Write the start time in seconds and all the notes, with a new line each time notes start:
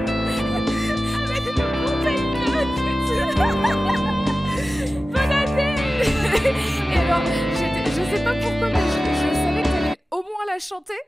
Already playing: A2 E3 A3 C4 E4
0.06 A1 E5, closed hi-hat
0.37 G1 D5, closed hi-hat
0.67 A1, snare, closed hi-hat
0.96 A1, closed hi-hat
1.27 closed hi-hat
1.56 C2 C3 E3 G3 D4 E4, kick, closed hi-hat
1.74 D5
1.87 C2, closed hi-hat
2.04 C5
2.17 A1, closed hi-hat
2.35 B4
2.47 C2, snare, closed hi-hat
2.76 C2 C5, closed hi-hat
3.07 closed hi-hat
3.36 G1 G2 D3 G3 A#3 D4 G4, kick, closed hi-hat
3.66 G1, closed hi-hat
3.95 E1, closed hi-hat
4.25 G1, snare, closed hi-hat
4.55 C2, closed hi-hat
4.87 closed hi-hat
5.15 D2 D3 A3 D4 F#4, kick, closed hi-hat
5.46 D2, closed hi-hat
5.75 C2 D5 F#5, closed hi-hat
6.06 D2 D5 F#5, snare, closed hi-hat
6.35 D2 C5 E5, closed hi-hat
6.65 C5 E5, closed hi-hat
6.94 A1 A2 E3 A3 C4 E4 A4 D5, kick, closed hi-hat
7.26 A1 A4 D5, closed hi-hat
7.56 G1 A4, closed hi-hat
7.85 A1 D4, snare, closed hi-hat
8.16 A1, closed hi-hat
8.46 closed hi-hat
8.73 D2 D3 F#3 A3 D4 E4 F#4, kick, crash
9.03 D2 A3 D4 E4, ride
9.34 D2, ride
9.63 D2 D3 F#3 A3 D4 E4 F#4, kick, snare, ride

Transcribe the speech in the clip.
avec le bon time code. et tout. Bonne année, bonne année, bonne Et alors, j'étais, je sais pas pourquoi, mais je, je savais que t'allais au moins la chanter.